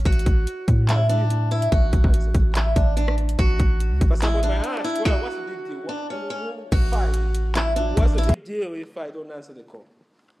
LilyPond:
<<
  \new Staff \with { instrumentName = "Steel-string acoustic guitar" } { \time 4/4 \key fis \minor \tempo 4 = 144 fis'2 e'8 d'4 e'8 | fis'2 e'8 d'8 d'8 r8 | fis'2 e'8 d'4 e'8 | fis'2 d'8 cis'8 cis'8 r8 |
fis'2 e'8 d'4 e'8 | }
  \new Staff \with { instrumentName = "808-style bass" } { \clef bass \time 4/4 \key fis \minor a,,8 a,,8 r8 a,2~ a,8 | a,,8 a,,16 a,,8. a,,4 a,,4. | a,,8 a,,8. cis,16 a,,4. r4 | r1 |
a,,2. a,,8. a,,16 | }
  \new DrumStaff \with { instrumentName = "Drums" } \drummode { \time 4/4 \tuplet 3/2 { <hh bd>16 hh16 hh16 <hh bd>16 r16 r16 } hh8 <hh bd>8 <hc hh>8 hh8 hh8 hh16 hh16 | <hh bd>8 <hh bd>16 bd16 hh8 <hh bd>8 <hc hh>8 <hh bd>8 hh16 ss16 hh16 hh16 | <hh bd>8 <hh bd>8 hh8 <hh bd>8 <hc hh>8 hh8 hh8 hh16 hh16 | <bd sn>4 r4 r4 r4 |
<cymc hh bd>8 hh8 hh8 hh8 <hc hh>8 hh8 <hh bd>8 hh32 hh32 <hh bd>16 | }
>>